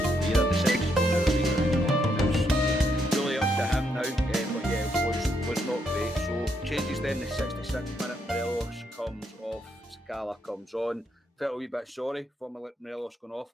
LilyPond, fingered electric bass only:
\new Staff \with { instrumentName = "Fingered electric bass" } { \clef bass \time 4/4 \key c \dorian \tempo 4 = 98 f,,8 r16 f,16 r16 f,,16 f,8 c,8 f,,8 r8 g,,8 | c,8 c,8 r8 g,8 c8 r16 c,16 r8 c,8 | f,,8 f,,8 r8 f,,8 f,8 r16 g,,16 f,,16 a,,16 g,,16 f,,16 | bes,,8 bes,,8 r8 f,8 bes,8 r16 bes,,16 r8 f,,8 |
f,,8 f,,8 r8 g,,8 f,8 r16 f,,16 r16 a,,16 bes,,16 c,16 | }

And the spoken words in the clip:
either decide he's going or, he, or he's not going. It's really up to him now. Uh, but yeah, was was not great. So changes then the 66th minute. Morelos comes off, Sakala comes on felt a wee bit sorry for Morelos going off.